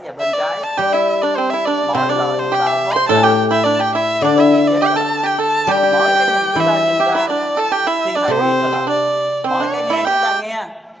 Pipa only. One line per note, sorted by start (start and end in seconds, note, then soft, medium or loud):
0.77 0.92 G4 medium
0.94 1.21 E4 medium
1.23 1.36 D4 medium
1.38 1.51 C4 medium
1.53 1.66 E4 medium
1.67 1.93 D4 medium
1.95 2.08 C4 medium
2.10 2.49 D4 medium
2.52 2.92 G4 medium
2.96 3.09 C5 medium
3.09 3.23 A4 medium
3.23 3.50 G4 medium
3.51 3.65 E4 medium
3.65 3.79 D4 medium
3.79 3.94 G4 medium
3.95 4.22 E4 medium
4.25 4.37 D4 medium
4.38 4.79 E4 medium
4.82 4.95 G4 medium
4.96 5.23 A4 medium
5.23 5.38 G4 medium
5.39 5.67 A4 medium
5.68 5.76 G4 medium
5.77 5.82 G4 soft
5.83 5.91 G4 medium
5.93 5.98 G4 soft
6.00 6.07 G4 soft
6.08 6.14 G4 soft
6.15 6.22 G4 soft
6.28 6.55 G4 medium
6.56 6.97 E4 medium
7.00 7.13 G4 medium
7.15 7.28 E4 medium
7.30 7.56 D4 medium
7.57 7.71 A4 medium
7.72 7.85 G4 medium
7.87 8.13 E4 medium
8.16 8.29 D4 medium
8.30 8.70 C4 medium
8.73 8.86 C4 medium
8.87 9.59 D4 medium
9.44 9.58 C4 medium
9.60 9.88 D4 medium
9.90 10.04 E4 medium
10.07 10.44 G4 medium